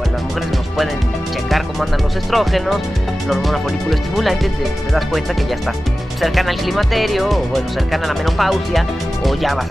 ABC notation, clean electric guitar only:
X:1
M:4/4
L:1/16
Q:1/4=124
K:Edor
V:1 name="Clean electric guitar"
[E,B,EGe] z2 [E,B,EGe] z2 [E,B,EGe] z2 [E,B,EGe]2 z [E,B,EGe] z3 | [F,CFAf] z2 [F,CFAf] z2 [F,CFAf] z2 [F,CFAf] [F,CFAa] z2 [F,CFAf]3 | [D,A,DFd] z2 [D,A,DFd] z2 [D,A,DFd] z2 [D,A,DFd]2 z [D,A,DFd] z3 | [B,,B,DFd] z2 [B,,B,DFd] z2 [B,,B,DFd] z2 [B,,B,DFd]2 z [B,,B,DFd] z3 |
[E,B,EGe] z2 [E,B,EGe] z2 [E,B,EGe] z2 [E,B,EGe]2 z [E,B,EGe] z3 |]